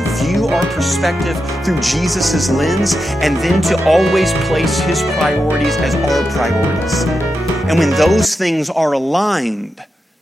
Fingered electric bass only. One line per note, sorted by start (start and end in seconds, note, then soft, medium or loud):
0.05 0.72 A#1 medium
0.77 1.18 F2 medium
1.20 1.87 C#2 medium
1.92 2.19 G#1 medium
2.20 2.34 G#1 medium
2.35 3.01 F#1 medium
3.07 3.47 C#2 medium
3.50 4.16 E2 medium
4.22 4.61 A1 medium
4.65 5.30 D2 medium
5.36 5.75 A1 medium
5.79 6.45 C#2 medium
6.49 6.76 F#2 medium
6.78 6.91 C#2 medium
6.92 7.58 B1 medium
7.63 8.03 F#2 medium
8.06 8.25 E2 medium